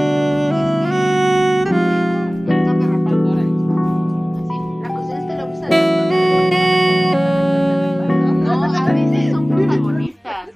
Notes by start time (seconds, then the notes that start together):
Already playing: D3 G3 A3 B3 D4 F#4
0.49 D3 G3 A3 B3 C#4 E4
0.58 D4
0.85 F4
0.91 F#4
1.65 F3 G4
1.69 G3 C4 D#4 F4 G4
1.75 G#3
2.47 E3 G3 B3 D4 F#4
3.11 E3 G3 B3 D4 A4
3.68 E3 G3 B3 D4 F4
3.77 F#4
4.50 B5
4.90 G5
5.12 F#5
5.29 E5
5.68 E3 F#3 A3 C#4 E4 F#4
6.11 F#4
6.30 E3 F#3 A3 C#4 F#4
6.51 F#4
6.88 E3 F#3 A3 C#4 F#4
7.14 C#4
8.07 E3 G3 A#3 C#4 F#4
8.87 D3 A3 B3 C#4 E4
9.49 D3 A3 B3 C#4 E4